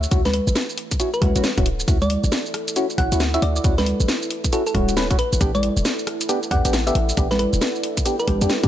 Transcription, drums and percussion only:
0.03 shaker medium
0.11 kick loud
0.11 closed hi-hat medium
0.11 shaker medium
0.25 snare medium
0.25 closed hi-hat soft
0.25 high conga medium
0.25 shaker soft
0.34 open hi-hat loud
0.47 shaker medium
0.56 snare loud
0.56 shaker medium
0.69 shaker soft
0.78 open hi-hat loud
0.91 kick medium
0.91 closed hi-hat medium
0.91 shaker medium
1.00 closed hi-hat medium
1.00 shaker medium
1.14 shaker soft
1.22 kick loud
1.22 cross-stick medium
1.22 open hi-hat loud
1.22 high conga medium
1.36 closed hi-hat medium
1.36 shaker medium
1.44 snare loud
1.44 shaker medium
1.58 kick loud
1.58 closed hi-hat medium
1.58 shaker soft
1.66 open hi-hat loud
1.80 shaker medium
1.88 kick loud
1.88 closed hi-hat medium
1.88 shaker medium
2.02 closed hi-hat soft
2.02 high conga medium
2.02 shaker soft
2.10 open hi-hat loud
2.24 shaker medium
2.32 snare loud
2.32 shaker medium
2.46 shaker soft
2.54 cross-stick medium
2.54 open hi-hat loud
2.68 closed hi-hat medium
2.68 shaker medium
2.76 closed hi-hat medium
2.76 shaker medium
2.90 shaker soft
2.98 kick loud
2.98 cross-stick medium
2.98 open hi-hat loud
3.12 closed hi-hat medium
3.12 shaker medium
3.20 snare loud
3.20 shaker medium
3.34 closed hi-hat medium
3.34 shaker soft
3.42 open hi-hat loud
3.56 shaker medium
3.64 kick loud
3.64 closed hi-hat medium
3.64 shaker medium
3.78 snare medium
3.78 closed hi-hat soft
3.78 high conga medium
3.78 shaker soft
3.86 open hi-hat loud
4.00 shaker medium
4.08 snare loud
4.08 shaker medium
4.22 shaker soft
4.31 open hi-hat loud
4.44 kick medium
4.44 closed hi-hat medium
4.44 shaker medium
4.53 closed hi-hat medium
4.53 shaker medium
4.67 shaker soft
4.75 kick loud
4.75 cross-stick medium
4.75 open hi-hat loud
4.75 high conga medium
4.89 closed hi-hat medium
4.89 shaker medium
4.97 snare loud
4.97 shaker medium
5.11 kick loud
5.11 closed hi-hat medium
5.11 shaker soft
5.19 open hi-hat loud
5.33 shaker medium
5.41 kick loud
5.41 closed hi-hat medium
5.41 shaker medium
5.55 closed hi-hat soft
5.55 high conga medium
5.55 shaker soft
5.63 open hi-hat loud
5.77 shaker medium
5.85 snare loud
5.85 shaker medium
5.99 shaker soft
6.07 cross-stick medium
6.07 open hi-hat loud
6.21 closed hi-hat medium
6.21 shaker medium
6.29 closed hi-hat medium
6.29 shaker medium
6.43 shaker soft
6.51 kick loud
6.51 cross-stick soft
6.51 open hi-hat loud
6.65 closed hi-hat medium
6.65 shaker medium
6.73 snare loud
6.73 shaker medium
6.87 closed hi-hat medium
6.87 shaker soft
6.95 open hi-hat loud
7.09 shaker medium
7.17 kick loud
7.17 closed hi-hat medium
7.17 shaker medium
7.31 snare medium
7.31 closed hi-hat soft
7.31 high conga medium
7.31 shaker soft
7.39 open hi-hat loud
7.53 shaker medium
7.61 snare loud
7.61 shaker medium
7.75 shaker soft
7.83 open hi-hat loud
7.97 kick medium
7.97 closed hi-hat medium
7.97 shaker medium
8.06 closed hi-hat medium
8.06 shaker medium
8.19 shaker soft
8.28 kick loud
8.28 cross-stick medium
8.28 open hi-hat loud
8.28 high conga medium
8.41 closed hi-hat medium
8.41 shaker medium
8.50 snare loud
8.50 shaker medium
8.64 kick loud
8.64 closed hi-hat medium
8.64 shaker soft

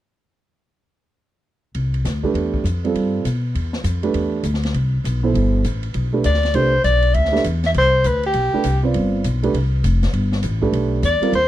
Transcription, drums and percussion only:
1.75 ride soft
1.94 ride soft
2.05 snare soft
2.05 hi-hat pedal soft
2.05 ride soft
2.24 kick soft
2.35 ride soft
2.54 kick medium
2.65 hi-hat pedal soft
2.65 ride soft
2.85 ride soft
2.95 ride soft
3.25 hi-hat pedal soft
3.25 ride soft
3.55 ride soft
3.73 snare soft
3.84 hi-hat pedal soft
3.84 ride medium
4.03 ride soft
4.14 ride soft
4.43 hi-hat pedal soft
4.43 ride soft
4.54 snare soft
4.63 snare soft
4.63 ride soft
4.74 ride soft
5.05 hi-hat pedal soft
5.05 ride medium
5.35 ride soft
5.64 hi-hat pedal soft
5.64 ride soft
5.83 ride soft
5.94 ride soft
6.24 hi-hat pedal soft
6.24 ride medium
6.34 snare soft
6.43 snare soft
6.43 ride soft
6.54 ride soft
6.84 hi-hat pedal soft
6.84 ride soft
7.02 ride soft
7.14 ride medium
7.25 snare soft
7.36 snare soft
7.44 hi-hat pedal soft
7.44 ride medium
7.64 snare soft
7.64 ride soft
7.74 ride soft
8.04 hi-hat pedal medium
8.04 ride soft
8.23 ride soft
8.33 ride soft
8.64 hi-hat pedal soft
8.64 ride medium
8.94 ride soft
9.24 hi-hat pedal soft
9.24 ride medium
9.43 ride soft
9.54 ride soft
9.84 hi-hat pedal soft
9.84 ride medium
10.03 snare soft
10.03 ride soft
10.13 ride soft
10.32 snare soft
10.43 hi-hat pedal medium
10.43 ride soft
10.63 kick soft
10.73 ride soft
11.03 hi-hat pedal medium
11.03 ride medium
11.23 ride soft
11.33 ride soft

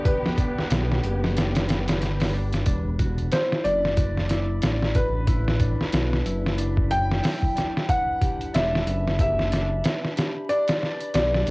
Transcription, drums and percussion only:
0.05 kick loud
0.05 closed hi-hat medium
0.26 snare medium
0.38 kick medium
0.38 closed hi-hat medium
0.59 snare soft
0.71 snare loud
0.71 closed hi-hat medium
0.92 snare soft
1.04 closed hi-hat medium
1.24 snare soft
1.37 snare loud
1.37 closed hi-hat medium
1.55 snare loud
1.55 closed hi-hat medium
1.69 snare medium
1.69 closed hi-hat medium
1.88 snare loud
1.88 closed hi-hat medium
2.02 snare soft
2.02 closed hi-hat medium
2.20 snare medium
2.20 open hi-hat medium
2.52 snare soft
2.52 closed hi-hat medium
2.66 kick loud
2.66 closed hi-hat medium
2.99 kick medium
2.99 closed hi-hat medium
3.18 closed hi-hat soft
3.31 snare loud
3.31 closed hi-hat medium
3.52 snare medium
3.65 closed hi-hat medium
3.85 snare soft
3.97 kick loud
3.97 closed hi-hat medium
4.17 snare soft
4.29 snare soft
4.29 closed hi-hat medium
4.62 snare loud
4.62 closed hi-hat medium
4.82 snare soft
4.95 kick medium
4.95 closed hi-hat medium
5.27 kick loud
5.27 closed hi-hat medium
5.48 snare medium
5.60 kick medium
5.60 closed hi-hat medium
5.81 snare soft
5.92 snare loud
5.92 closed hi-hat medium
6.13 snare soft
6.26 closed hi-hat medium
6.46 snare soft
6.58 closed hi-hat medium
6.77 kick medium
6.91 closed hi-hat medium
7.11 snare medium
7.24 snare loud
7.24 open hi-hat medium
7.42 kick medium
7.57 snare soft
7.57 closed hi-hat medium
7.77 snare medium
7.89 kick loud
7.89 closed hi-hat medium
8.21 kick medium
8.21 closed hi-hat medium
8.41 closed hi-hat soft
8.54 snare loud
8.54 closed hi-hat medium
8.75 snare medium
8.87 closed hi-hat medium
9.08 snare soft
9.19 kick loud
9.19 closed hi-hat medium
9.39 snare soft
9.52 snare medium
9.52 closed hi-hat medium
9.84 snare loud
9.84 closed hi-hat medium
10.04 snare soft
10.17 snare medium
10.17 closed hi-hat medium
10.49 closed hi-hat medium
10.68 snare loud
10.68 closed hi-hat medium
10.83 snare soft
11.00 closed hi-hat medium
11.14 snare loud
11.14 closed hi-hat medium
11.34 snare soft
11.47 closed hi-hat medium

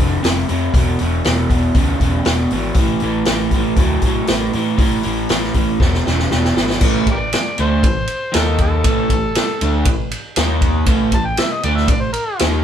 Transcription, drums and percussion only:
0.24 snare loud
0.24 open hi-hat medium
0.49 open hi-hat medium
0.74 kick loud
0.74 open hi-hat medium
0.99 open hi-hat medium
1.24 snare loud
1.24 open hi-hat medium
1.50 kick medium
1.50 open hi-hat medium
1.75 kick loud
1.75 open hi-hat medium
2.00 kick medium
2.00 open hi-hat medium
2.25 snare loud
2.25 open hi-hat medium
2.51 open hi-hat medium
2.74 kick loud
2.74 open hi-hat medium
3.00 open hi-hat soft
3.25 snare loud
3.25 open hi-hat medium
3.51 kick medium
3.51 open hi-hat soft
3.76 kick loud
3.76 open hi-hat medium
4.02 kick medium
4.02 open hi-hat medium
4.27 snare loud
4.27 open hi-hat medium
4.53 open hi-hat medium
4.78 kick loud
4.78 open hi-hat medium
5.03 open hi-hat soft
5.29 snare medium
5.29 open hi-hat medium
5.44 snare soft
5.54 kick medium
5.54 open hi-hat medium
5.80 kick loud
5.80 snare medium
5.94 snare medium
6.07 snare medium
6.19 snare medium
6.31 snare medium
6.45 snare medium
6.57 snare medium
6.70 snare medium
6.81 kick loud
6.81 crash loud
7.07 kick medium
7.07 ride medium
7.33 snare loud
7.33 ride medium
7.58 ride medium
7.83 kick loud
7.83 ride medium
8.07 ride medium
8.34 snare loud
8.34 ride medium
8.58 kick medium
8.58 ride medium
8.84 kick loud
8.84 ride loud
9.10 kick medium
9.10 ride medium
9.35 snare loud
9.35 ride medium
9.61 ride medium
9.85 kick loud
9.85 ride medium
10.11 ride medium
10.36 snare loud
10.36 ride loud
10.61 kick medium
10.61 ride medium
10.86 kick loud
10.86 ride loud
11.12 kick medium
11.12 ride medium
11.37 snare loud
11.37 ride medium
11.63 ride medium
11.77 snare soft
11.88 kick loud
11.88 ride medium
12.14 ride medium
12.39 snare loud
12.39 ride medium

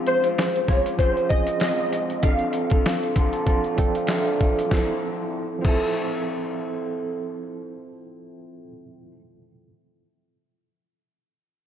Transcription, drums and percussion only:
0.06 closed hi-hat medium
0.24 closed hi-hat soft
0.38 snare medium
0.38 closed hi-hat medium
0.56 closed hi-hat soft
0.68 kick medium
0.68 snare soft
0.68 closed hi-hat medium
0.86 closed hi-hat medium
0.99 kick medium
0.99 closed hi-hat medium
1.17 closed hi-hat soft
1.30 kick medium
1.30 closed hi-hat medium
1.47 closed hi-hat medium
1.60 snare medium
1.60 closed hi-hat medium
1.93 closed hi-hat medium
2.10 closed hi-hat soft
2.23 kick loud
2.23 closed hi-hat medium
2.39 closed hi-hat soft
2.53 closed hi-hat medium
2.70 kick medium
2.70 closed hi-hat soft
2.86 snare medium
2.86 closed hi-hat medium
3.03 closed hi-hat soft
3.16 kick medium
3.16 closed hi-hat medium
3.33 closed hi-hat medium
3.47 kick medium
3.47 closed hi-hat medium
3.64 closed hi-hat soft
3.78 kick medium
3.78 closed hi-hat medium
3.95 closed hi-hat medium
4.07 snare medium
4.07 closed hi-hat medium
4.25 closed hi-hat soft
4.41 kick medium
4.41 closed hi-hat medium
4.59 closed hi-hat soft
4.71 kick medium
4.71 snare medium
5.65 kick loud
5.65 crash medium

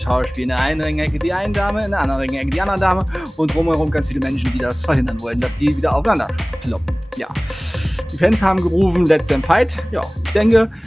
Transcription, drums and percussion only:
0.10 kick loud
0.10 shaker medium
0.24 cross-stick loud
0.24 shaker soft
0.34 open hi-hat medium
0.34 shaker loud
0.48 shaker soft
0.59 kick loud
0.59 cross-stick medium
0.59 clap loud
0.59 shaker medium
0.72 shaker soft
0.83 cross-stick medium
0.83 open hi-hat medium
0.83 shaker loud
0.97 shaker soft
1.07 kick loud
1.07 mid tom medium
1.07 shaker medium
1.21 cross-stick loud
1.21 shaker soft
1.31 open hi-hat medium
1.31 shaker loud
1.45 cross-stick medium
1.45 mid tom medium
1.45 shaker soft
1.56 kick loud
1.56 clap medium
1.56 shaker medium
1.69 cross-stick loud
1.69 shaker soft
1.80 open hi-hat medium
1.80 shaker loud
1.94 shaker soft
2.04 kick loud
2.04 cross-stick medium
2.04 shaker medium
2.18 shaker soft
2.28 cross-stick medium
2.28 open hi-hat medium
2.28 shaker loud
2.42 shaker soft
2.52 kick loud
2.52 clap loud
2.52 shaker medium
2.66 cross-stick medium
2.66 shaker soft
2.77 mid tom medium
2.77 open hi-hat medium
2.77 shaker loud
2.91 cross-stick medium
2.91 shaker soft
3.01 kick loud
3.01 shaker medium
3.15 cross-stick medium
3.15 shaker soft
3.25 open hi-hat medium
3.25 shaker loud
3.39 shaker soft
3.49 kick loud
3.49 cross-stick medium
3.49 clap loud
3.49 mid tom medium
3.49 shaker medium
3.63 shaker soft
3.74 cross-stick medium
3.74 open hi-hat medium
3.74 shaker loud
3.87 mid tom medium
3.87 shaker soft
3.98 kick loud
3.98 cross-stick medium
3.98 shaker medium
4.11 shaker soft
4.22 cross-stick medium
4.22 open hi-hat medium
4.22 shaker loud
4.36 shaker soft
4.46 kick loud
4.46 clap loud
4.46 shaker medium
4.60 cross-stick medium
4.60 shaker soft
4.70 open hi-hat medium
4.70 shaker medium
4.84 cross-stick medium
4.84 shaker soft
4.94 kick loud
4.94 mid tom medium
4.94 shaker medium
5.08 cross-stick medium
5.08 shaker soft
5.19 open hi-hat medium
5.19 shaker medium
5.33 mid tom medium
5.33 shaker soft
5.43 kick loud
5.43 cross-stick medium
5.43 clap loud
5.43 shaker medium
5.57 shaker soft
5.67 cross-stick medium
5.67 open hi-hat medium
5.67 shaker medium
5.81 shaker soft
5.91 kick loud
5.91 shaker medium
6.05 cross-stick medium
6.05 shaker soft
6.15 open hi-hat medium
6.15 shaker medium
6.29 cross-stick medium
6.29 shaker soft
6.40 kick loud
6.40 clap loud
6.40 shaker medium
6.53 cross-stick medium
6.53 shaker soft
6.64 mid tom medium
6.64 open hi-hat medium
6.64 shaker medium
6.78 shaker soft
6.88 kick loud
6.88 cross-stick medium
6.88 shaker medium
7.02 shaker soft
7.12 cross-stick medium
7.12 open hi-hat medium
7.12 shaker medium
7.26 shaker soft
7.37 kick loud
7.37 clap loud
7.37 mid tom medium
7.37 shaker medium
7.50 cross-stick medium
7.50 shaker soft
7.61 open hi-hat medium
7.61 shaker medium
7.74 cross-stick medium
7.74 mid tom medium
7.74 shaker soft
7.85 kick loud
7.85 shaker medium
7.99 cross-stick loud
7.99 shaker soft
8.09 open hi-hat loud
8.09 shaker medium
8.23 shaker soft
8.33 kick loud
8.33 cross-stick medium
8.33 clap loud
8.33 shaker medium
8.47 shaker soft
8.58 cross-stick medium
8.58 open hi-hat medium
8.58 shaker medium
8.71 shaker soft
8.81 kick loud
8.81 mid tom medium
8.81 shaker medium
8.95 cross-stick medium
8.95 shaker soft
9.06 open hi-hat medium
9.06 shaker medium
9.19 cross-stick medium
9.19 mid tom medium
9.19 shaker soft
9.30 kick loud
9.30 clap loud
9.30 shaker soft
9.44 cross-stick medium
9.44 shaker soft
9.54 open hi-hat medium
9.54 shaker medium
9.68 shaker soft
9.78 cross-stick loud
9.78 shaker medium
9.92 shaker soft
10.02 cross-stick medium
10.02 open hi-hat loud
10.02 shaker medium
10.16 shaker soft
10.27 clap loud
10.27 shaker medium
10.40 cross-stick medium
10.40 shaker soft
10.51 mid tom medium
10.51 open hi-hat medium
10.51 shaker medium

